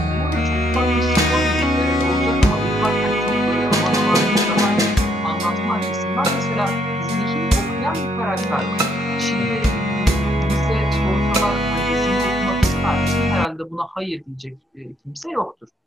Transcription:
Already playing: D#2 D#3 F#3 D#4 F#4 D#5 F#5 D#6
0.11 F#3
0.32 A#3, ride
0.53 F#3
0.73 F#3 B3 D#4 B4, ride
0.95 F#3
1.15 D#3 F#3 B3 D#4 B4, snare, ride
1.37 F#3
1.58 B3 C#4, ride
1.80 F#3
2.00 B3 D#4 B4, ride
2.21 F#3
2.42 G#1 G#2 D#3 G#3 B3 D#4 G#4 D#5 G#5, kick, ride
2.63 G#3
2.85 B3, ride
3.07 G#3
3.28 G#3 B3 D#4 G#4, ride
3.50 G#3
3.70 G#2 D#3 G#3 B3 D#4 G#4, snare
3.75 B3
3.91 G#3, snare
4.13 B3, snare
4.34 G#3, snare
4.55 G#3 B3 D#4 G#4, snare
4.60 G#3
4.76 G#3, snare
4.96 F#2 G#3 C#4 A#4 C#5 F#5 C#6, kick, closed hi-hat
5.39 F#3, closed hi-hat
5.81 F#3 C#4, closed hi-hat
6.24 C#3 A#3, cross-stick, closed hi-hat
6.66 A#3, closed hi-hat
7.08 F#3 A#3, closed hi-hat
7.51 F#2 C#4 D#6, kick, closed hi-hat
7.94 F#3, closed hi-hat
8.37 G#3 B3, closed hi-hat
8.59 C#4
8.78 C#3 A#3, cross-stick, closed hi-hat
9.21 A#3, closed hi-hat
9.64 F#3 G#3, kick, closed hi-hat
10.06 C#2 C#3 G#3 B3 E4 G#4 B4 E5 G#5 C#6, kick, closed hi-hat
10.49 G#3 B3 E4 G#4, closed hi-hat
10.92 G#3 B3 E4 G#4, closed hi-hat
11.34 G#1 C#3 G#3 B3 E4 G#4, cross-stick, closed hi-hat
11.77 G#3 B3 E4 G#4, closed hi-hat
12.19 G#3 B3 E4 G#4, closed hi-hat
12.62 F#1 F#3 A#3 C#4 D#4 A#4 D#5 F#5 C#6, kick, closed hi-hat
13.05 C#4 A#4, closed hi-hat

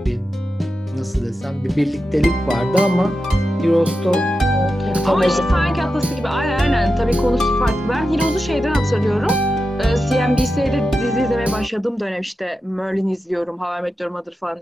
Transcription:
0.06 G2, kick, closed hi-hat
0.33 C4, closed hi-hat
0.60 D#4, snare, closed hi-hat
0.87 G3, closed hi-hat
1.14 G2, kick, closed hi-hat
1.41 B3, closed hi-hat
1.68 D2 D4, snare, closed hi-hat
1.95 G3, closed hi-hat
2.21 C2 C3 G3 D#4 G4 C5 G5 C6, kick, ride
2.50 G3 B5, ride
2.77 C4 D#4 C6, snare, ride, tambourine
3.05 G3 G4, ride
3.24 D6
3.30 G2 C4 C6, kick, ride
3.59 G3 C4, ride
3.86 C4 G4, snare, ride, tambourine
4.13 D#4 G#5, ride
4.40 G1 G2 B3 D4 B4 G5, kick, ride
4.68 G3 B3, ride
4.95 B3 G4, snare, ride, tambourine
5.22 B3 B4 D5, ride
5.49 D2 D3 D4, kick, ride
5.77 B3, ride
6.03 D4 B4, snare, ride, tambourine
6.31 D4 G4, ride
6.58 F1 F3 C4 G#4 F5 G#5, kick, ride
6.84 G#3 C4, ride
7.12 F4 G#4, snare, ride, tambourine
7.40 G#3 G#4 D6, ride
7.65 C2 C3 C4 C6, kick, ride
7.94 G#3 F4, ride
8.20 C4 G#4 C6, snare, ride, tambourine
8.47 G#4, ride
8.73 G1 G2 B3 G4 D5 G5 B5, kick, ride
9.01 G3 B3, ride
9.29 B3 G4 G5, snare, ride, tambourine
9.57 B3 B4, ride
9.83 D2 D3 D4 F5, kick, ride
10.11 B3 G5, ride
10.38 F2 D4 B4, kick, snare, ride, tambourine
10.65 D2 D4 G4, ride
10.92 C2 C3 G3 C4 G5, kick, ride
11.19 G3, ride
11.46 D4, snare, ride, tambourine

